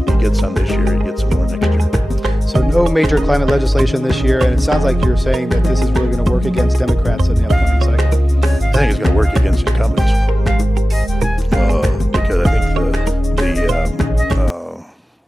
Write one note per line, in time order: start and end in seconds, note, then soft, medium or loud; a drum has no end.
0.00 0.10 C4 medium
0.00 0.10 D#5 medium
0.07 0.46 G#1 loud
0.07 0.56 G#3 medium
0.07 0.57 G4 medium
0.07 0.57 A#4 medium
0.07 0.20 C5 medium
0.07 0.57 C5 medium
0.07 kick loud
0.07 low conga medium
0.07 shaker medium
0.24 shaker medium
0.39 0.51 A#4 medium
0.39 shaker medium
0.56 1.04 G1 medium
0.56 finger snap medium
0.56 kick medium
0.56 cross-stick medium
0.56 shaker medium
0.69 1.41 G#3 medium
0.69 1.42 G4 medium
0.69 1.42 A#4 medium
0.69 1.42 D#5 medium
0.69 high bongo medium
0.69 shaker medium
0.87 0.97 G4 medium
0.87 shaker soft
1.01 1.13 G#4 medium
1.18 1.42 G#1 medium
1.18 shaker medium
1.31 1.43 A#4 medium
1.31 kick medium
1.31 high bongo medium
1.31 low bongo medium
1.31 low conga medium
1.31 shaker medium
1.48 shaker soft
1.61 1.87 D#2 loud
1.61 2.34 G#3 medium
1.61 2.34 G4 medium
1.61 1.74 G4 medium
1.61 2.35 A#4 medium
1.61 2.35 C5 medium
1.61 finger snap medium
1.61 cross-stick medium
1.61 low bongo medium
1.80 1.89 G#4 medium
1.80 shaker medium
1.93 2.18 G1 loud
1.93 2.05 A#4 medium
1.93 finger snap medium
1.93 kick medium
1.93 cross-stick medium
1.93 high bongo medium
1.93 low conga medium
1.93 shaker medium
2.10 low bongo medium
2.10 shaker medium
2.24 2.49 G#1 medium
2.24 2.36 C5 medium
2.24 finger snap medium
2.24 cross-stick medium
2.41 shaker medium
2.54 2.93 D#1 loud
2.54 3.04 D#3 medium
2.54 3.04 C#4 medium
2.54 2.63 G4 medium
2.54 2.67 D#5 medium
2.54 3.05 D#5 medium
2.54 kick loud
2.54 low conga medium
2.54 shaker medium
2.62 3.08 G#4 medium
2.72 shaker medium
2.86 2.98 C#5 medium
2.86 shaker medium
3.03 3.52 D#1 medium
3.03 3.13 C5 medium
3.03 finger snap medium
3.03 kick medium
3.03 cross-stick loud
3.03 shaker medium
3.16 3.89 D#3 medium
3.16 3.89 C#4 medium
3.16 3.89 G#4 medium
3.16 3.29 A#4 medium
3.16 3.90 D#5 medium
3.16 high bongo medium
3.16 shaker medium
3.34 shaker soft
3.48 3.60 C5 medium
3.48 finger snap medium
3.48 kick medium
3.48 cross-stick medium
3.65 3.90 G#1 medium
3.65 shaker medium
3.79 4.00 C5 medium
3.79 high bongo medium
3.79 low bongo medium
3.79 low conga medium
3.79 shaker medium
3.96 shaker soft
4.09 4.34 A#1 medium
4.09 4.71 D#3 medium
4.09 4.72 C#4 medium
4.09 4.71 G#4 medium
4.09 4.72 D#5 medium
4.09 finger snap medium
4.09 kick medium
4.09 cross-stick medium
4.09 low bongo medium
4.28 shaker medium
4.41 4.65 C2 medium
4.41 4.53 C#5 medium
4.41 finger snap medium
4.41 kick medium
4.41 cross-stick medium
4.41 high bongo medium
4.41 low conga medium
4.41 shaker medium
4.58 low bongo medium
4.58 shaker medium
4.71 5.34 F1 loud
4.71 5.47 F3 medium
4.71 5.47 C4 medium
4.71 5.48 G#4 medium
4.71 4.84 C5 medium
4.71 5.48 D#5 medium
4.71 finger snap medium
4.71 cross-stick medium
4.88 shaker medium
5.03 5.15 C5 loud
5.03 kick loud
5.03 low conga medium
5.03 shaker medium
5.19 shaker medium
5.34 5.46 A#4 medium
5.34 shaker medium
5.51 5.99 G#1 medium
5.51 finger snap medium
5.51 kick medium
5.51 cross-stick loud
5.51 shaker medium
5.64 6.36 F3 medium
5.64 6.37 C4 medium
5.64 6.37 G#4 medium
5.64 6.38 D#5 medium
5.64 high bongo medium
5.64 shaker medium
5.82 5.91 G#4 medium
5.82 shaker medium
5.95 6.08 A#4 medium
5.95 finger snap medium
5.95 kick medium
5.95 cross-stick medium
5.95 shaker medium
6.13 6.37 F1 medium
6.13 shaker medium
6.26 6.39 C5 medium
6.26 kick medium
6.26 high tom medium
6.26 high bongo medium
6.26 low bongo medium
6.26 low conga medium
6.26 shaker medium
6.43 high tom medium
6.43 shaker soft
6.56 6.82 C2 medium
6.56 7.29 F3 medium
6.56 7.29 C4 medium
6.56 6.69 G#4 medium
6.56 7.30 G#4 medium
6.56 7.30 D#5 medium
6.56 low bongo medium
6.56 shaker medium
6.75 6.84 G#4 medium
6.75 shaker medium
6.88 7.13 F1 medium
6.88 7.00 A#4 medium
6.88 kick medium
6.88 high bongo medium
6.88 low conga medium
6.88 shaker medium
7.05 mid tom medium
7.05 low bongo medium
7.05 shaker medium
7.19 7.44 G#1 medium
7.19 7.31 C5 medium
7.19 floor tom medium
7.19 shaker medium
7.36 floor tom medium
7.36 shaker soft
7.49 8.56 C#2 loud
7.49 7.74 C#3 medium
7.49 7.75 C4 medium
7.49 7.75 F4 medium
7.49 7.62 D#5 medium
7.49 7.75 D#5 medium
7.49 7.77 F5 loud
7.49 kick loud
7.49 low conga medium
7.49 shaker medium
7.67 shaker medium
7.80 8.76 C#3 medium
7.80 8.76 C4 medium
7.80 8.77 F4 medium
7.80 7.93 C#5 medium
7.80 8.77 D#5 medium
7.98 8.08 C5 medium
7.98 8.11 D#5 medium
7.98 finger snap medium
7.98 cross-stick loud
7.98 shaker medium
8.12 8.24 A#4 medium
8.12 high bongo medium
8.12 shaker medium
8.29 shaker medium
8.43 8.55 C5 medium
8.43 8.58 C#5 medium
8.43 finger snap medium
8.43 cross-stick loud
8.43 open hi-hat medium
8.60 8.95 G#1 medium
8.60 8.72 F5 medium
8.60 shaker medium
8.74 8.96 C5 medium
8.74 8.89 G#5 medium
8.74 high bongo medium
8.74 low conga medium
8.74 shaker medium
8.91 high bongo medium
8.91 shaker medium
9.04 9.29 C#2 medium
9.04 9.77 C4 medium
9.04 9.76 C#4 medium
9.04 9.77 F4 medium
9.04 9.78 D#5 medium
9.04 finger snap medium
9.04 kick medium
9.04 cross-stick medium
9.04 low bongo medium
9.04 shaker medium
9.22 9.34 F5 medium
9.22 shaker medium
9.35 9.60 C2 loud
9.35 9.48 C#5 medium
9.35 finger snap medium
9.35 kick medium
9.35 cross-stick medium
9.35 high bongo medium
9.35 low conga medium
9.35 shaker medium
9.53 low bongo medium
9.53 shaker medium
9.67 9.91 A#1 medium
9.67 9.79 C5 medium
9.67 finger snap medium
9.67 cross-stick loud
9.67 shaker medium
9.83 shaker medium
9.97 11.04 G#1 loud
9.97 10.22 G#3 medium
9.97 10.22 G4 medium
9.97 10.22 A#4 medium
9.97 10.10 C5 loud
9.97 10.23 C5 medium
9.97 10.24 G5 loud
9.97 kick loud
9.97 low conga medium
9.97 shaker medium
10.14 shaker medium
10.28 11.23 G#3 medium
10.28 11.23 G4 medium
10.28 10.40 A#4 medium
10.28 11.24 A#4 medium
10.28 11.24 C5 medium
10.46 10.58 F5 medium
10.46 finger snap medium
10.46 kick medium
10.46 cross-stick loud
10.46 shaker medium
10.59 high bongo medium
10.59 shaker medium
10.77 10.91 G4 medium
10.77 shaker medium
10.90 11.02 G#4 medium
10.90 11.06 D#5 medium
10.90 open hi-hat medium
11.08 11.54 D#1 medium
11.08 11.20 G5 medium
11.08 shaker medium
11.21 11.33 A#4 medium
11.21 11.37 G#5 medium
11.21 high bongo medium
11.21 low conga medium
11.21 shaker medium
11.38 high bongo medium
11.38 shaker medium
11.51 11.77 G#1 medium
11.51 12.24 G#3 medium
11.51 12.24 G4 medium
11.51 11.64 G4 medium
11.51 12.25 A#4 medium
11.51 12.25 C5 medium
11.51 11.67 F5 medium
11.51 finger snap medium
11.51 kick loud
11.51 cross-stick medium
11.51 low bongo medium
11.51 shaker medium
11.69 11.79 G#4 medium
11.69 shaker medium
11.83 12.08 G1 loud
11.83 11.95 A#4 medium
11.83 finger snap medium
11.83 kick medium
11.83 cross-stick medium
11.83 high bongo medium
11.83 low conga medium
11.83 shaker medium
12.00 low bongo medium
12.00 shaker medium
12.14 12.47 F1 medium
12.14 12.26 C5 medium
12.14 12.29 D#5 medium
12.14 finger snap medium
12.14 kick medium
12.14 cross-stick loud
12.14 shaker medium
12.31 shaker medium
12.44 13.51 D#1 loud
12.44 12.69 D#3 medium
12.44 12.69 C#4 medium
12.44 12.70 G#4 medium
12.44 12.57 D#5 medium
12.44 12.70 D#5 medium
12.44 12.72 F5 loud
12.44 kick loud
12.44 low conga medium
12.44 shaker medium
12.62 shaker medium
12.75 13.70 D#3 medium
12.75 13.71 C#4 medium
12.75 13.71 G#4 medium
12.75 12.93 C#5 medium
12.75 13.72 D#5 medium
12.93 13.03 C5 medium
12.93 13.06 D#5 medium
12.93 finger snap medium
12.93 cross-stick loud
12.93 shaker medium
13.07 13.19 A#4 medium
13.07 high bongo medium
13.07 shaker medium
13.24 shaker medium
13.38 13.50 C5 medium
13.38 13.53 C#5 medium
13.38 finger snap medium
13.38 cross-stick medium
13.38 open hi-hat medium
13.55 13.90 D#1 medium
13.55 13.67 D#5 medium
13.55 shaker medium
13.69 13.90 C5 medium
13.69 13.84 F5 medium
13.69 high bongo medium
13.69 low conga medium
13.69 shaker medium
13.85 high bongo medium
13.85 shaker medium
13.99 14.24 A#1 medium
13.99 14.50 D#3 medium
13.99 14.50 C#4 medium
13.99 14.50 G#4 medium
13.99 14.50 D#5 medium
13.99 finger snap medium
13.99 kick loud
13.99 cross-stick loud
13.99 low bongo medium
13.99 shaker medium
14.17 14.29 D#5 medium
14.17 shaker medium
14.30 14.50 G#1 loud
14.30 14.43 C#5 medium
14.30 finger snap medium
14.30 kick medium
14.30 cross-stick medium
14.30 high bongo medium
14.30 low conga medium
14.30 shaker medium